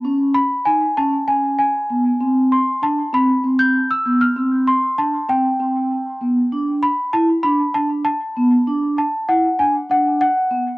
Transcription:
<<
  \new Staff \with { instrumentName = "Celesta" } { \time 7/8 \key ces \lydian \tempo 4 = 98 r8 ces'''8 aes''8 a''8 aes''8 aes''8. r16 | r8 c'''8 a''8 b''8 r16 g'''8 e'''8 f'''16~ | f'''16 r16 c'''8 a''8 g''4. r8 | r8 ces'''8 a''8 ces'''8 a''8 a''8. r16 |
r8 a''8 ges''8 aes''8 ges''8 ges''8. r16 | }
  \new Staff \with { instrumentName = "Vibraphone" } { \time 7/8 \key ces \lydian des'4 ees'8 des'8 des'4 ces'8 | c'4 d'8 c'8 c'4 b8 | c'4 d'8 c'8 c'4 b8 | d'4 fes'8 d'8 d'4 ces'8 |
d'4 fes'8 d'8 d'4 ces'8 | }
>>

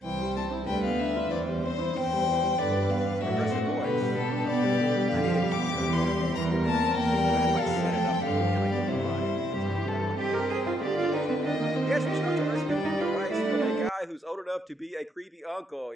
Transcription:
<<
  \new Staff \with { instrumentName = "Violin" } { \time 2/4 \key c \major \tempo 4 = 96 g''8 a''8 g''16 f''16 e''8 | d''8 c''8 g''4 | d''8 f''8 e''16 d''16 c''8 | b'8 a'8 d''4 |
\tuplet 3/2 { f''4 d'''8~ d'''8 c'''4 } | bes''8 a''8 g''4 | f''8 g''8 f''8. d''16 | c''4. r8 |
\key c \minor ees''8 g''8 f''8 g''8 | g''8 ees''8 g''8 ees''8 | g''8 b''8 fis''8 a''8 | }
  \new Staff \with { instrumentName = "Violin" } { \time 2/4 \key c \major c''4 b'4 | c''2 | b'4 fis'4 | g'2~ |
g'2 | bes'2 | a'4 g'4 | e'4 g'8 a'8 |
\key c \minor g'8 c''8 d''8 b'8 | ees''8 c''8 ees''8 c''8 | d''8 b'8 d''8 c''8 | }
  \new Staff \with { instrumentName = "Cello" } { \time 2/4 \key c \major c,4 d,4 | e,4 e,4 | g,4 a,4 | b,4 b,4 |
f,4 e,4 | e,4 e,4 | f,4 g,4 | c4 g,4 |
\key c \minor g'16 bes'16 aes'16 f'16 g'16 f'16 ees'16 c'16 | d'16 bes16 c'8 g'16 f'16 d'16 ees'16 | d'16 ees'16 f'8 e'16 d'16 c'16 a16 | }
  \new Staff \with { instrumentName = "Viola" } { \clef bass \time 2/4 \key c \major e16 g16 c'16 e'16 g16 b16 d'16 f'16 | e16 g16 c'16 e'16 c'16 g16 e16 g16 | d16 g16 b16 d'16 fis16 a16 c'16 d'16 | d16 g16 b16 d'16 b16 g16 d16 g16 |
d16 f16 g16 b16 c16 e16 g16 c'16 | e16 g16 bes16 c'16 bes16 g16 e16 g16 | c16 f16 a16 c'16 d16 f16 g16 b16 | c16 e16 g16 c'16 g16 e16 c16 e16 |
\key c \minor c'4 d4 | ees2 | g4 a4 | }
>>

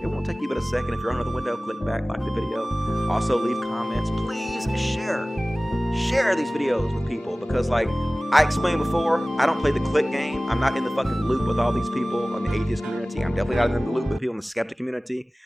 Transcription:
<<
  \new Staff \with { instrumentName = "Flute" } { \time 4/4 \key a \phrygian \tempo 4 = 85 a''8 c'''8 d'''2 c'''8 d'''8~ | d'''4 c'''4 a''8 a''4 g''16 bes''16~ | bes''4.~ bes''16 r4 r16 bis''8 d'''8~ | d'''4 c'''4 a''8 c'''4 e'''16 d'''16~ |
d'''4.~ d'''16 r2 r16 | }
  \new Staff \with { instrumentName = "Tine electric piano" } { \time 4/4 \key a \phrygian << { r2 r8 d''16 fis''16 g''8 a''8 | r1 | r1 | r1 |
r2 r8 a''8 gis''8 e''8 | } \\ { <g bes f' a'>4 r8 <g gis d' e' c''>8. r16 <gis d' e' c''>8 <bes d' f' c''>8. r16 | <a e' g' c''>8 r16 <a e' g' c''>8 r8 <a e' g' a'>8 r16 <a e' g' b' c''>4 r8 | <bes f' g' bes'>8 r16 <bes f' g' bes'>4 r8. <a f' g' c''>8 <gis d' e' bis'>8. r16 | <g c' e' a'>8 r16 <g c' e' a'>8 r8 <g c' e' c''>8 r16 <g c' e' a'>4 r8 |
<g bes f' a'>8 r16 <g bes f' a'>4 r8. <g bes f' bes'>8 <e bis d' gis'>8. r16 | } >> }
  \new Staff \with { instrumentName = "Horn section" } { \time 4/4 \key a \phrygian r1 | r1 | r1 | r1 |
r4. <d bes f'>16 r16 <d bes f'>16 r8. <d bis g'>4 | }
  \new Staff \with { instrumentName = "String section" } { \time 4/4 \key a \phrygian << { r1 | <a g'>1 | <g f'>2. <gis d'>4 | <a g'>1 |
<bes f'>2. <gis d'>4 | } \\ { r1 | c1 | bes,2. bis,4~ | bis,1 |
bes,2. bis,4 | } >> }
  \new Staff \with { instrumentName = "Fingered electric bass" } { \clef bass \time 4/4 \key a \phrygian g,,8 r16 f,,8. e,,8 r8 gis,,8 c,8 r16 g,,16 | a,,8. r8. a,,8 r8 c,8 r8 a,,8 | bes,,8. r8. g,,8 r8 f,,8 e,,8 r16 g,,16 | a,,8. r8. a,,8 r8. c,16 r8 a,,8 |
bes,,8. r8. g,,8 r8 f,,8 e,,8 r16 g,,16 | }
>>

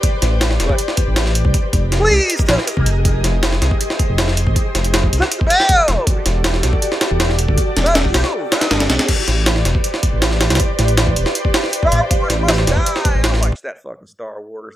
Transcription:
<<
  \new Staff \with { instrumentName = "Ambient pad" } { \time 4/4 \key a \dorian \tempo 4 = 159 << { <g' b' d''>1 | <aes' ees''>1~ | <aes' ees''>1~ | <aes' ees''>2 <fis' g' d''>2~ |
<fis' g' d''>1~ | <fis' g' d''>1 | <g' b' d''>1~ | <g' b' d''>1~ |
<g' b' d''>1 | } \\ { c''1 | bes'1 | c''1~ | c''2 a'2~ |
a'1~ | a'1 | c''1~ | c''1~ |
c''1 | } >> }
  \new Staff \with { instrumentName = "Detuned saw bass" } { \clef bass \time 4/4 \key a \dorian r8 a,,4 e,,16 r4 a,,4 c,16 | r8 f,,4 c,16 r8. bes,,16 r8 c,16 f,,8~ | f,,8 f,,4 c,16 r4 f,,4 aes,,16 | r8 f,,4 c,16 r4. r16 e,,16 r16 |
r8 e,,4 b,,16 r4 e,,4 g,,16 | r8 e,,4 b,,16 r4 r16 g,,8 b,,16 r16 | r8 a,,4 e,,16 r4 a,,4 c,16 | r8 a,,4 e,,16 r4. r16 a,,16 r16 |
r8 a,,4 e,,16 r4 a,,4 c,16 | }
  \new DrumStaff \with { instrumentName = "Drums" } \drummode { \time 4/4 <hh bd>8 <hh sn>8 <hh sn>16 sn16 <hh sn>16 bd16 hh16 sn16 <hh bd>8 <hh sn>16 sn16 hh16 bd16 | <hh bd>8 <hh bd>8 <hh sn>4 hh16 bd16 <hh sn>16 sn16 hh16 bd16 hh8 | <hh bd>8 <hh sn>8 <hh sn>16 sn16 <hh sn>16 bd16 hh16 sn16 <hh bd>8 <hh sn>16 sn16 hh16 bd16 | <hh bd>8 <hh sn>16 hh16 <hh sn>16 bd16 hh16 sn16 hh16 bd16 hh16 sn16 <hh bd>8 <hh sn>8 |
<hh bd>8 <hh sn>8 <hh sn>16 sn16 <hh sn>16 bd16 hh16 sn16 <hh sn>8 <hh sn>16 sn16 hh16 bd16 | <hh bd>8 <hh sn>16 hh16 <hh sn>16 bd16 <hh sn>16 sn16 r8 <hh sn>16 <hh sn>16 <hh sn>16 <hh sn>16 <hh sn>16 <hh sn>16 | <cymc hh bd>8 <hh sn>8 <hh sn>16 sn16 <hh sn>16 bd16 hh16 sn16 <hh bd>8 <hh sn>16 sn16 <hh sn>16 <hh sn>32 <hh sn>32 | <hh bd>8 <hh sn>16 hh16 <hh sn>16 bd16 hh16 sn16 hh16 bd16 <hh sn>16 sn16 hh16 bd16 hh8 |
<hh bd>8 <hh sn>8 <hh sn>16 sn16 <hh sn>16 bd16 hh16 sn16 <hh bd>8 <hh sn>16 sn16 hh16 bd16 | }
>>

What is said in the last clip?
load. But please tell your friends about it. That would be great. And like the video. And click the bell. Ring my bell. Love you, Val OB. Appreciate that. Star Wars Must Die. I watched that fucking Star Wars.